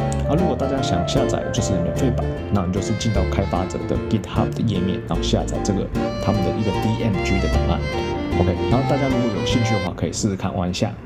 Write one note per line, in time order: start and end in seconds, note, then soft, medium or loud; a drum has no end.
0.00 0.36 C#2 medium
0.00 0.19 C#3 medium
0.00 0.19 E3 medium
0.00 0.19 A3 medium
0.00 0.19 C#4 medium
0.00 0.19 G4 medium
0.00 0.23 C#5 loud
0.24 0.40 D5 loud
0.37 0.75 E2 medium
0.37 0.49 C#3 medium
0.37 0.49 E3 medium
0.37 0.49 A3 loud
0.37 0.49 C#4 medium
0.37 0.49 G4 medium
0.37 0.60 D#5 loud
0.61 0.77 A3 soft
0.61 0.77 C#4 medium
0.61 0.77 G4 medium
0.61 0.79 E5 loud
0.76 1.15 D2 medium
0.76 0.98 D3 medium
0.76 0.98 F3 medium
0.76 0.98 C4 medium
0.76 0.99 D4 medium
0.76 0.99 A4 medium
0.76 1.04 F5 loud
1.02 1.19 E5 loud
1.16 1.39 A1 loud
1.16 1.28 D3 loud
1.16 1.28 F3 loud
1.16 1.28 C4 loud
1.16 1.28 D4 loud
1.16 1.28 A4 loud
1.16 1.41 D5 loud
1.40 1.57 C5 loud
1.40 muted upright bass stroke soft
1.55 1.94 C2 medium
1.55 1.78 D3 medium
1.55 1.78 F3 medium
1.55 1.78 C4 medium
1.55 1.78 D4 medium
1.55 1.78 A4 medium
1.55 2.21 D5 loud
1.95 2.34 D2 loud
1.95 2.07 D3 medium
1.95 2.07 F3 medium
1.95 2.08 C4 medium
1.95 2.08 D4 medium
1.95 2.08 A4 loud
2.21 2.36 C4 medium
2.21 2.36 D4 medium
2.21 2.35 A4 medium
2.35 2.74 F2 medium
2.35 2.57 F3 medium
2.35 2.58 C4 medium
2.35 2.58 E4 medium
2.35 2.58 A4 medium
2.75 3.14 D#2 medium
2.75 2.87 F3 medium
2.75 2.87 C4 medium
2.75 2.88 E4 medium
2.75 2.88 A4 medium
2.75 3.37 C5 medium
3.15 3.54 D2 medium
3.15 3.37 F3 medium
3.15 3.37 C4 medium
3.15 3.37 E4 medium
3.15 3.37 A4 medium
3.41 3.78 A4 medium
3.55 3.93 E2 medium
3.55 3.67 F3 medium
3.55 3.67 C4 medium
3.55 3.67 E4 medium
3.55 3.67 A4 medium
3.80 3.95 C4 soft
3.80 3.95 E4 soft
3.80 3.94 A4 medium
3.94 4.33 F2 medium
3.94 4.16 F3 medium
3.94 4.16 A#3 medium
3.94 4.16 D4 medium
3.94 4.17 A4 medium
4.33 4.72 D2 medium
4.33 4.46 F3 medium
4.33 4.46 A#3 loud
4.33 4.46 D4 medium
4.33 4.47 A4 medium
4.74 5.12 A#1 medium
4.74 4.96 F3 medium
4.74 4.96 A#3 medium
4.74 4.96 D4 medium
4.74 4.96 A4 medium
5.13 5.52 A1 medium
5.13 5.25 F3 medium
5.13 5.26 A#3 medium
5.13 5.26 D4 medium
5.13 5.26 A4 medium
5.40 5.53 A#3 soft
5.40 5.53 D4 medium
5.40 5.53 A4 medium
5.53 5.92 G1 medium
5.53 5.75 D3 medium
5.53 5.75 F3 medium
5.53 5.76 A#3 medium
5.53 5.75 D4 medium
5.53 5.76 G4 medium
5.92 6.31 A#1 medium
5.92 6.05 D3 medium
5.92 6.05 F3 medium
5.92 6.05 A#3 medium
5.92 6.05 D4 medium
5.92 6.06 G4 loud
5.92 6.55 D5 medium
6.32 6.56 A1 medium
6.32 6.55 D3 medium
6.32 6.55 F3 medium
6.32 6.55 A#3 medium
6.32 6.55 D4 medium
6.32 6.55 G4 medium
6.57 6.96 A#4 medium
6.57 muted upright bass stroke soft
6.72 7.11 A#1 loud
6.72 6.84 D3 medium
6.72 6.85 F3 medium
6.72 6.85 A#3 medium
6.72 6.85 D4 medium
6.72 6.85 G4 medium
6.98 7.13 A#3 soft
6.98 7.13 D4 medium
6.98 7.12 G4 medium
7.12 7.51 C2 medium
7.12 7.34 C3 medium
7.12 7.34 F3 medium
7.12 7.34 A#3 medium
7.12 7.34 F4 medium
7.12 7.35 G4 medium
7.12 7.40 F5 medium
7.39 7.56 E5 medium
7.52 7.90 D2 medium
7.52 7.64 C3 medium
7.52 7.64 F3 medium
7.52 7.64 A#3 medium
7.52 7.64 F4 medium
7.52 7.64 G4 medium
7.52 7.78 D5 medium
7.81 7.95 C5 medium
7.91 8.30 E2 medium
7.91 8.13 C3 medium
7.91 8.13 F3 medium
7.91 8.13 A#3 medium
7.91 8.14 F4 medium
7.91 8.14 G4 medium
7.91 8.16 A#4 medium
8.17 8.33 D4 medium
8.31 8.69 F2 loud
8.31 8.43 C3 medium
8.31 8.43 F3 medium
8.31 8.43 A#3 medium
8.31 8.43 F4 medium
8.31 8.56 F4 medium
8.31 8.43 G4 medium
8.56 8.70 A#3 medium
8.56 8.71 F4 medium
8.56 8.71 G4 medium
8.56 8.73 A#4 medium
8.70 9.09 C3 medium
8.70 8.92 C3 medium
8.70 8.93 G3 medium
8.70 8.93 A#3 medium
8.70 8.93 E4 medium
8.70 8.93 G4 medium
8.70 8.98 A4 medium
8.97 9.14 C5 medium
9.09 9.49 A#2 medium
9.09 9.22 C3 medium
9.09 9.22 G3 loud
9.09 9.22 A#3 medium
9.09 9.22 E4 medium
9.09 9.22 G4 medium
9.09 9.36 D5 medium
9.37 9.53 B4 medium
9.49 9.87 A2 medium
9.49 9.72 C3 medium
9.49 9.72 G3 medium
9.49 9.72 A#3 medium
9.49 9.72 E4 medium
9.49 9.72 G4 medium
9.49 9.87 C5 medium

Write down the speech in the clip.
啊，如果大家想下载就是免费版，那你就是进到开发者的 GitHub 的页面，然后下载这个 他们的一个 DMG 的档案。OK，然后大家如果有兴趣的话，可以试试看玩一下。